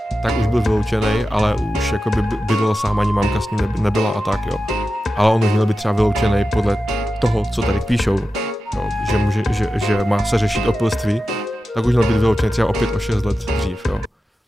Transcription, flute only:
0, 0, Header, 1, 2, 480
1, 0, Start_track
1, 0, Key_signature, -5, "minor"
1, 0, Tempo, 733227
1, 1866, Time_signature, 4, 2, 24, 8
1, 9202, End_track
2, 0, Start_track
2, 0, Title_t, "Flute"
2, 0, Program_c, 0, 73
2, 0, Note_on_c, 0, 77, 95
2, 433, Note_on_c, 0, 80, 82
2, 443, Note_off_c, 0, 77, 0
2, 733, Note_off_c, 0, 80, 0
2, 917, Note_on_c, 0, 80, 97
2, 1633, Note_on_c, 0, 85, 93
2, 1643, Note_off_c, 0, 80, 0
2, 1873, Note_on_c, 0, 84, 109
2, 1883, Note_off_c, 0, 85, 0
2, 2114, Note_on_c, 0, 82, 93
2, 2124, Note_off_c, 0, 84, 0
2, 2354, Note_on_c, 0, 80, 76
2, 2364, Note_off_c, 0, 82, 0
2, 2717, Note_on_c, 0, 84, 86
2, 2727, Note_off_c, 0, 80, 0
2, 2836, Note_on_c, 0, 80, 96
2, 2846, Note_off_c, 0, 84, 0
2, 3073, Note_on_c, 0, 82, 97
2, 3083, Note_off_c, 0, 80, 0
2, 3316, Note_on_c, 0, 80, 88
2, 3326, Note_off_c, 0, 82, 0
2, 3557, Note_on_c, 0, 78, 82
2, 3567, Note_off_c, 0, 80, 0
2, 3795, Note_on_c, 0, 77, 97
2, 3805, Note_off_c, 0, 78, 0
2, 5231, Note_off_c, 0, 77, 0
2, 5667, Note_on_c, 0, 82, 83
2, 5714, Note_on_c, 0, 80, 117
2, 5724, Note_off_c, 0, 82, 0
2, 6194, Note_on_c, 0, 78, 96
2, 6204, Note_off_c, 0, 80, 0
2, 6433, Note_on_c, 0, 77, 105
2, 6443, Note_off_c, 0, 78, 0
2, 7034, Note_on_c, 0, 75, 95
2, 7044, Note_off_c, 0, 77, 0
2, 7395, Note_on_c, 0, 72, 82
2, 7405, Note_off_c, 0, 75, 0
2, 7631, Note_off_c, 0, 72, 0
2, 7638, Note_on_c, 0, 70, 88
2, 9046, Note_off_c, 0, 70, 0
2, 9202, End_track
0, 0, End_of_file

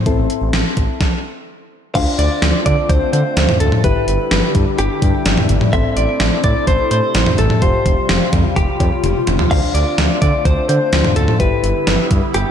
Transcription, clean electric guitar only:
0, 0, Header, 1, 2, 480
1, 0, Start_track
1, 0, Tempo, 472441
1, 61, Time_signature, 4, 2, 24, 8
1, 12703, End_track
2, 0, Start_track
2, 0, Title_t, "Clean electric guitar"
2, 0, Program_c, 0, 27
2, 0, Note_on_c, 0, 72, 85
2, 1461, Note_off_c, 0, 72, 0
2, 1983, Note_on_c, 0, 77, 113
2, 2217, Note_off_c, 0, 77, 0
2, 2221, Note_on_c, 0, 74, 102
2, 2688, Note_off_c, 0, 74, 0
2, 2700, Note_on_c, 0, 74, 98
2, 2941, Note_on_c, 0, 72, 96
2, 2948, Note_off_c, 0, 74, 0
2, 3164, Note_off_c, 0, 72, 0
2, 3179, Note_on_c, 0, 72, 97
2, 3655, Note_off_c, 0, 72, 0
2, 3659, Note_on_c, 0, 69, 85
2, 3897, Note_off_c, 0, 69, 0
2, 3901, Note_on_c, 0, 71, 84
2, 4581, Note_off_c, 0, 71, 0
2, 4863, Note_on_c, 0, 67, 111
2, 5541, Note_off_c, 0, 67, 0
2, 5821, Note_on_c, 0, 76, 113
2, 6057, Note_off_c, 0, 76, 0
2, 6061, Note_on_c, 0, 74, 106
2, 6530, Note_off_c, 0, 74, 0
2, 6542, Note_on_c, 0, 74, 106
2, 6778, Note_off_c, 0, 74, 0
2, 6783, Note_on_c, 0, 72, 100
2, 7010, Note_off_c, 0, 72, 0
2, 7022, Note_on_c, 0, 72, 96
2, 7504, Note_on_c, 0, 69, 86
2, 7516, Note_off_c, 0, 72, 0
2, 7743, Note_on_c, 0, 72, 86
2, 7750, Note_off_c, 0, 69, 0
2, 8421, Note_off_c, 0, 72, 0
2, 8701, Note_on_c, 0, 67, 105
2, 9380, Note_off_c, 0, 67, 0
2, 9661, Note_on_c, 0, 77, 112
2, 9897, Note_off_c, 0, 77, 0
2, 9901, Note_on_c, 0, 74, 103
2, 10367, Note_off_c, 0, 74, 0
2, 10380, Note_on_c, 0, 74, 97
2, 10620, Note_on_c, 0, 72, 99
2, 10628, Note_off_c, 0, 74, 0
2, 10848, Note_off_c, 0, 72, 0
2, 10860, Note_on_c, 0, 72, 97
2, 11335, Note_off_c, 0, 72, 0
2, 11339, Note_on_c, 0, 69, 85
2, 11575, Note_off_c, 0, 69, 0
2, 11580, Note_on_c, 0, 71, 86
2, 12260, Note_off_c, 0, 71, 0
2, 12542, Note_on_c, 0, 67, 108
2, 12703, Note_off_c, 0, 67, 0
2, 12703, End_track
0, 0, End_of_file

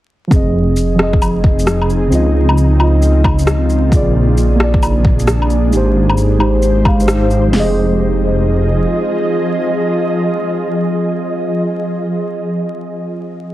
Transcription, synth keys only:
0, 0, Header, 1, 2, 480
1, 0, Start_track
1, 0, Key_signature, -4, "minor"
1, 0, Tempo, 451128
1, 335, Time_signature, 4, 2, 24, 8
1, 14398, End_track
2, 0, Start_track
2, 0, Title_t, "Synth keys"
2, 0, Program_c, 0, 88
2, 291, Note_on_c, 0, 53, 77
2, 320, Note_on_c, 0, 60, 67
2, 349, Note_on_c, 0, 68, 65
2, 378, Note_on_c, 0, 75, 81
2, 544, Control_c, 0, 64, 127
2, 1000, Note_off_c, 0, 53, 0
2, 1013, Note_on_c, 0, 53, 77
2, 1027, Note_off_c, 0, 60, 0
2, 1041, Note_off_c, 0, 68, 0
2, 1043, Note_on_c, 0, 60, 71
2, 1055, Note_off_c, 0, 75, 0
2, 1068, Note_on_c, 0, 68, 70
2, 1095, Note_on_c, 0, 75, 88
2, 2205, Note_on_c, 0, 49, 72
2, 2213, Note_off_c, 0, 53, 0
2, 2220, Note_off_c, 0, 60, 0
2, 2232, Note_on_c, 0, 60, 68
2, 2241, Note_off_c, 0, 68, 0
2, 2254, Note_off_c, 0, 75, 0
2, 2261, Note_on_c, 0, 65, 67
2, 2270, Control_c, 0, 64, 0
2, 2288, Note_on_c, 0, 75, 81
2, 2475, Control_c, 0, 64, 127
2, 2918, Note_off_c, 0, 49, 0
2, 2930, Note_on_c, 0, 49, 83
2, 2943, Note_off_c, 0, 60, 0
2, 2957, Note_off_c, 0, 65, 0
2, 2962, Note_on_c, 0, 60, 71
2, 2970, Note_off_c, 0, 75, 0
2, 2989, Note_on_c, 0, 65, 73
2, 3018, Note_on_c, 0, 75, 89
2, 4132, Note_off_c, 0, 49, 0
2, 4133, Note_on_c, 0, 58, 75
2, 4147, Note_off_c, 0, 60, 0
2, 4147, Note_off_c, 0, 65, 0
2, 4160, Note_on_c, 0, 65, 69
2, 4176, Note_off_c, 0, 75, 0
2, 4187, Control_c, 0, 64, 0
2, 4191, Note_on_c, 0, 68, 70
2, 4216, Note_on_c, 0, 74, 88
2, 4348, Control_c, 0, 64, 127
2, 4835, Note_off_c, 0, 58, 0
2, 4848, Note_on_c, 0, 58, 77
2, 4862, Note_off_c, 0, 65, 0
2, 4875, Note_on_c, 0, 65, 73
2, 4882, Note_off_c, 0, 68, 0
2, 4895, Note_off_c, 0, 74, 0
2, 4904, Note_on_c, 0, 68, 74
2, 4932, Note_on_c, 0, 74, 90
2, 6047, Note_on_c, 0, 56, 78
2, 6051, Note_off_c, 0, 58, 0
2, 6064, Note_off_c, 0, 65, 0
2, 6077, Note_on_c, 0, 63, 70
2, 6078, Note_off_c, 0, 68, 0
2, 6092, Note_off_c, 0, 74, 0
2, 6104, Note_on_c, 0, 67, 70
2, 6109, Control_c, 0, 64, 0
2, 6134, Note_on_c, 0, 72, 87
2, 6270, Control_c, 0, 64, 127
2, 6770, Note_off_c, 0, 56, 0
2, 6785, Note_off_c, 0, 63, 0
2, 6789, Note_on_c, 0, 56, 81
2, 6799, Note_off_c, 0, 67, 0
2, 6803, Note_on_c, 0, 63, 73
2, 6814, Note_off_c, 0, 72, 0
2, 6818, Note_on_c, 0, 67, 73
2, 6831, Note_on_c, 0, 72, 90
2, 7264, Note_off_c, 0, 56, 0
2, 7271, Note_off_c, 0, 63, 0
2, 7276, Note_on_c, 0, 56, 76
2, 7279, Note_off_c, 0, 67, 0
2, 7285, Note_off_c, 0, 72, 0
2, 7289, Note_on_c, 0, 63, 70
2, 7304, Note_on_c, 0, 67, 68
2, 7319, Note_on_c, 0, 77, 81
2, 7402, Note_off_c, 0, 56, 0
2, 7408, Note_off_c, 0, 63, 0
2, 7416, Note_off_c, 0, 67, 0
2, 7423, Note_off_c, 0, 77, 0
2, 7427, Note_on_c, 0, 56, 79
2, 7442, Note_on_c, 0, 63, 71
2, 7457, Note_on_c, 0, 67, 70
2, 7469, Note_on_c, 0, 72, 86
2, 7532, Note_off_c, 0, 56, 0
2, 7539, Note_off_c, 0, 63, 0
2, 7547, Note_off_c, 0, 67, 0
2, 7553, Note_off_c, 0, 72, 0
2, 7952, Note_on_c, 0, 53, 87
2, 7997, Note_on_c, 0, 60, 73
2, 8029, Control_c, 0, 64, 0
2, 8041, Note_on_c, 0, 68, 79
2, 8079, Note_on_c, 0, 75, 95
2, 8218, Control_c, 0, 64, 127
2, 13110, Note_off_c, 0, 53, 0
2, 13155, Note_off_c, 0, 60, 0
2, 13199, Note_off_c, 0, 68, 0
2, 13237, Note_off_c, 0, 75, 0
2, 14398, End_track
0, 0, End_of_file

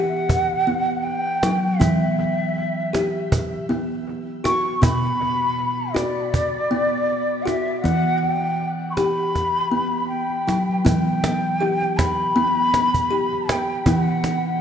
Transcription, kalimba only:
0, 0, Header, 1, 2, 480
1, 0, Start_track
1, 0, Key_signature, 1, "minor"
1, 0, Tempo, 753769
1, 1151, Time_signature, 4, 2, 24, 8
1, 9298, End_track
2, 0, Start_track
2, 0, Title_t, "Kalimba"
2, 0, Program_c, 0, 108
2, 0, Note_on_c, 0, 52, 74
2, 0, Note_on_c, 0, 67, 69
2, 428, Note_on_c, 0, 59, 63
2, 431, Note_off_c, 0, 67, 0
2, 909, Note_off_c, 0, 59, 0
2, 912, Note_on_c, 0, 54, 67
2, 1123, Note_off_c, 0, 52, 0
2, 1145, Note_on_c, 0, 59, 69
2, 1148, Note_on_c, 0, 52, 69
2, 1152, Note_off_c, 0, 54, 0
2, 1628, Note_off_c, 0, 59, 0
2, 1868, Note_on_c, 0, 67, 62
2, 2350, Note_off_c, 0, 67, 0
2, 2352, Note_on_c, 0, 59, 66
2, 2829, Note_on_c, 0, 66, 74
2, 2832, Note_off_c, 0, 59, 0
2, 3046, Note_off_c, 0, 52, 0
2, 3067, Note_on_c, 0, 47, 67
2, 3069, Note_on_c, 0, 59, 72
2, 3071, Note_off_c, 0, 66, 0
2, 3551, Note_off_c, 0, 59, 0
2, 3786, Note_on_c, 0, 66, 72
2, 4269, Note_off_c, 0, 66, 0
2, 4272, Note_on_c, 0, 59, 74
2, 4748, Note_on_c, 0, 66, 74
2, 4752, Note_off_c, 0, 59, 0
2, 4964, Note_off_c, 0, 47, 0
2, 4990, Note_off_c, 0, 66, 0
2, 4991, Note_on_c, 0, 52, 67
2, 4993, Note_on_c, 0, 59, 63
2, 5472, Note_off_c, 0, 59, 0
2, 5712, Note_on_c, 0, 67, 70
2, 6187, Note_on_c, 0, 59, 62
2, 6192, Note_off_c, 0, 67, 0
2, 6669, Note_off_c, 0, 59, 0
2, 6671, Note_on_c, 0, 54, 65
2, 6885, Note_off_c, 0, 52, 0
2, 6908, Note_on_c, 0, 59, 74
2, 6910, Note_on_c, 0, 52, 65
2, 6911, Note_off_c, 0, 54, 0
2, 7389, Note_off_c, 0, 59, 0
2, 7391, Note_on_c, 0, 67, 65
2, 7869, Note_on_c, 0, 59, 86
2, 7870, Note_off_c, 0, 67, 0
2, 8346, Note_on_c, 0, 67, 60
2, 8349, Note_off_c, 0, 59, 0
2, 8803, Note_off_c, 0, 52, 0
2, 8827, Note_off_c, 0, 67, 0
2, 8828, Note_on_c, 0, 59, 82
2, 8830, Note_on_c, 0, 52, 70
2, 9298, Note_off_c, 0, 52, 0
2, 9298, Note_off_c, 0, 59, 0
2, 9298, End_track
0, 0, End_of_file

